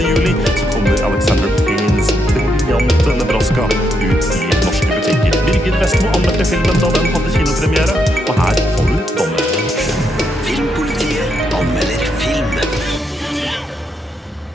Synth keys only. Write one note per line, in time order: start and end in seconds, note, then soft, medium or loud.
0.04 0.43 A#4 loud
0.45 0.83 D5 loud
0.85 1.49 C5 loud
1.46 1.68 A#4 medium
1.66 2.30 F#4 loud
2.27 2.49 G#4 medium
2.48 2.69 F4 loud
2.68 2.90 G#4 medium
2.88 3.31 A#4 medium
3.29 3.71 C5 loud
3.69 4.08 A4 loud
4.10 4.32 A#4 loud
4.30 4.50 C5 medium
4.50 4.93 D5 loud
4.91 5.33 D#5 loud
5.31 5.74 B4 loud
5.72 5.94 C#5 loud
5.92 6.31 A#4 medium
6.53 6.92 C5 loud
6.94 7.36 C5 loud
7.34 7.73 A4 loud
7.75 7.96 A#4 medium
7.95 9.34 D#5 medium
9.17 9.26 A#4 medium
9.37 9.75 B4 loud
9.77 10.20 C5 loud
10.18 10.61 A4 medium
10.58 11.22 A#4 loud
11.19 11.41 C5 medium
11.40 11.82 D#5 loud
11.80 12.02 C#5 loud
12.00 12.22 B4 medium
12.21 12.42 D#5 loud
12.41 12.63 C#5 medium
12.61 12.97 B4 medium